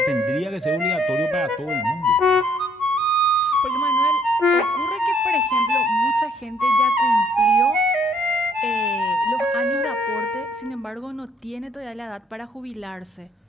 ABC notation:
X:1
M:3/4
L:1/16
Q:1/4=82
K:Ebm
V:1 name="Flute"
d3 e f e2 d c f b c' | [K:Bbm] G c' e' d' e'3 d' c'3 b | F d' c' b =a2 c' a b2 z2 | d'2 b2 a2 g e f2 =a2 |
b2 d2 B4 z4 |]